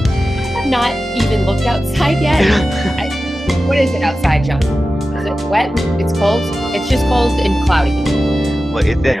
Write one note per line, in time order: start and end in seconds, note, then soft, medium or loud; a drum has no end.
0.03 1.16 F1 medium
0.03 2.32 F3 medium
0.03 2.32 G3 medium
0.03 2.32 G3 soft
0.03 2.32 A3 soft
0.03 0.88 C4 soft
0.03 4.58 C4 soft
0.03 0.89 F4 soft
0.03 2.32 F4 medium
0.03 0.89 G4 medium
0.03 0.90 A4 medium
0.03 0.90 E5 medium
0.03 kick medium
0.03 crash medium
0.08 0.86 G5 medium
0.44 closed hi-hat soft
0.82 1.59 F5 medium
0.82 closed hi-hat soft
1.18 1.92 G1 medium
1.18 2.03 C4 soft
1.18 2.03 F4 soft
1.18 2.04 G4 soft
1.18 2.04 A4 soft
1.18 2.05 D5 medium
1.18 cross-stick medium
1.18 closed hi-hat medium
1.58 1.77 E5 medium
1.58 closed hi-hat soft
1.96 2.31 C#2 medium
1.96 2.38 F5 medium
1.96 closed hi-hat soft
2.32 3.44 D2 medium
2.32 3.44 D3 soft
2.32 9.13 A#3 soft
2.32 3.17 C4 medium
2.32 4.60 C4 soft
2.32 3.17 D4 medium
2.32 4.59 D4 medium
2.32 4.60 D4 medium
2.32 3.18 F#4 medium
2.32 3.18 A#4 medium
2.32 3.19 D5 medium
2.32 kick medium
2.32 closed hi-hat medium
2.36 3.13 F#5 medium
2.72 closed hi-hat soft
3.10 3.50 D5 medium
3.10 cross-stick soft
3.10 closed hi-hat soft
3.46 4.20 F2 medium
3.46 4.31 C4 soft
3.46 4.31 F4 soft
3.46 4.32 F#4 soft
3.46 4.32 A#4 soft
3.46 4.34 C5 medium
3.46 4.32 F5 medium
3.46 cross-stick medium
3.46 closed hi-hat soft
3.87 closed hi-hat soft
4.24 4.59 C#2 medium
4.24 kick medium
4.24 closed hi-hat soft
4.60 5.72 D2 medium
4.60 5.72 D3 medium
4.60 6.89 G3 medium
4.60 5.45 A#3 medium
4.60 9.13 D4 medium
4.60 5.46 F4 medium
4.60 6.88 F4 medium
4.60 5.46 G4 medium
4.60 9.13 G4 medium
4.60 5.46 A4 medium
4.60 6.89 A4 medium
4.60 5.47 D5 medium
4.60 kick loud
4.60 closed hi-hat medium
4.64 6.89 A4 medium
5.01 closed hi-hat soft
5.38 cross-stick soft
5.38 closed hi-hat soft
5.74 6.53 E2 medium
5.74 6.59 A#3 medium
5.74 6.59 F4 medium
5.74 6.60 G4 medium
5.74 6.60 A4 medium
5.74 6.61 C5 medium
5.74 cross-stick medium
5.74 closed hi-hat soft
6.15 6.51 D5 medium
6.15 closed hi-hat soft
6.53 6.88 B1 medium
6.53 6.95 F5 medium
6.53 closed hi-hat soft
6.89 8.00 C2 medium
6.89 8.00 C3 soft
6.89 9.13 E3 medium
6.89 9.13 A#3 medium
6.89 7.74 C4 medium
6.89 9.13 C4 medium
6.89 9.13 C4 soft
6.89 9.13 D4 medium
6.89 7.74 E4 soft
6.89 7.74 G4 medium
6.89 7.75 A#4 medium
6.89 7.75 D5 medium
6.89 7.70 A5 medium
6.89 kick medium
6.89 closed hi-hat medium
7.29 closed hi-hat soft
7.66 8.05 G5 medium
7.66 kick medium
7.66 closed hi-hat soft
8.03 8.77 D2 medium
8.03 8.88 C4 medium
8.03 8.11 D4 soft
8.03 8.89 G4 soft
8.03 8.89 A#4 soft
8.03 8.90 D5 medium
8.03 8.87 E5 medium
8.03 cross-stick medium
8.03 closed hi-hat medium
8.10 8.91 E4 soft
8.44 closed hi-hat soft
8.81 9.13 E1 medium
8.81 kick medium
8.81 closed hi-hat soft